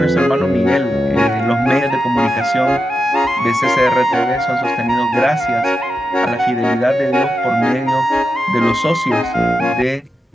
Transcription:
Already playing: F2 B4
0.16 C#4 F4 G#4
0.39 F#2 C#5
0.65 C#4 F#4 A#4
0.90 C#2
1.15 C#4 F#4 A#4 G#5
1.28 F#5
1.39 F5
1.65 C#4 F4 G#4 G#5
1.90 A#5
2.15 C#4 F4 G#4
2.27 G#5
2.40 F5
2.65 C#4 F4 G#4
2.77 F#5
2.90 G#5
3.13 C#4 F4 G#4 A#5
3.27 C6
3.39 C#6
3.63 C#4 F4 A#4 C6
3.87 A#5
4.11 C#4 F4 A#4 F#5
4.37 F5
4.63 C#4 F4 A#4 G#5
4.89 A#5
5.13 C#4 F4 A#4 G#5
5.27 F#5
5.40 F5
5.63 C#4 F#4 A#4 G#5
5.82 C6
5.90 A#5
6.13 C#4 F#4 A#4
6.26 G#5
6.39 F#5
6.62 C#4 F#4 A#4 D#5
6.88 C#5
7.12 C#4 F#4 A#4 G#5
7.24 F#5
7.38 F5
7.61 C#4 D#4 G#4
7.87 A#5
8.10 C#4 D#4 G#4
8.36 C6
8.60 C4 D#4 G#4
9.09 C4 D#4 G#4 G#5
9.23 F#5
9.33 A#1 F5
9.60 A#3 C#4 F4 G#5

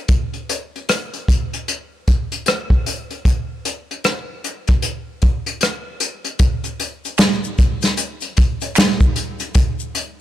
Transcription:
0.08 kick, closed hi-hat
0.34 closed hi-hat
0.49 closed hi-hat
0.76 closed hi-hat
0.89 cross-stick, closed hi-hat
1.14 closed hi-hat
1.28 kick, closed hi-hat
1.53 closed hi-hat
1.68 closed hi-hat
2.08 kick, closed hi-hat
2.32 closed hi-hat
2.46 cross-stick, closed hi-hat
2.70 kick
2.86 closed hi-hat
3.11 closed hi-hat
3.25 kick, closed hi-hat
3.65 closed hi-hat
3.91 closed hi-hat
4.04 cross-stick, closed hi-hat
4.44 closed hi-hat
4.67 kick, cross-stick, closed hi-hat
4.82 closed hi-hat
5.22 kick, closed hi-hat
5.46 closed hi-hat
5.61 cross-stick, closed hi-hat
6.00 closed hi-hat
6.24 closed hi-hat
6.39 kick, closed hi-hat, shaker
6.64 closed hi-hat, shaker
6.80 closed hi-hat
7.05 closed hi-hat, shaker
7.18 finger snap, snare, closed hi-hat, shaker
7.44 shaker
7.58 kick, closed hi-hat, shaker
7.82 snare, closed hi-hat, shaker
7.97 closed hi-hat, shaker
8.21 closed hi-hat, shaker
8.37 kick, closed hi-hat
8.61 closed hi-hat, shaker
8.75 finger snap, snare, closed hi-hat, shaker
9.01 kick, shaker
9.16 closed hi-hat
9.40 closed hi-hat, shaker
9.55 kick, closed hi-hat, shaker
9.79 shaker
9.95 closed hi-hat

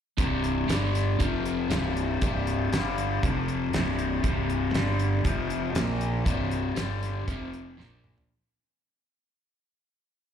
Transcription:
0.18 C1 C2 G2 C3, kick, closed hi-hat
0.44 closed hi-hat
0.69 G1 G2 D3 G3, snare, closed hi-hat
0.95 snare, closed hi-hat
1.20 F1 F2 C3 F3, kick, closed hi-hat
1.46 closed hi-hat
1.71 C1 C2 G2 C3, snare, closed hi-hat
1.97 closed hi-hat
2.22 C1 C2 G2 C3, kick, closed hi-hat
2.47 closed hi-hat
2.73 G1 G2 D3 G3, snare, closed hi-hat
2.98 closed hi-hat
3.23 F1 F2 C3 F3, kick, closed hi-hat
3.48 closed hi-hat
3.73 C1 C2 G2 C3, snare, closed hi-hat
3.99 closed hi-hat
4.23 C1 C2 G2 C3, kick, closed hi-hat
4.50 closed hi-hat
4.74 G1 G2 D3 G3, snare, closed hi-hat
4.99 closed hi-hat
5.24 F1 F2 C3 F3, kick, closed hi-hat
5.50 closed hi-hat
5.74 A#1 A#2 F3 A#3, snare, closed hi-hat
6.01 closed hi-hat
6.26 C1 C2 G2 C3, kick, closed hi-hat
6.51 closed hi-hat
6.76 G1 G2 D3 G3, snare, closed hi-hat
7.03 snare, closed hi-hat
7.27 F1 F2 C3 F3, kick, closed hi-hat
7.54 closed hi-hat
7.78 A#1 A#2 F3 A#3, snare
8.04 mid tom
8.18 floor tom

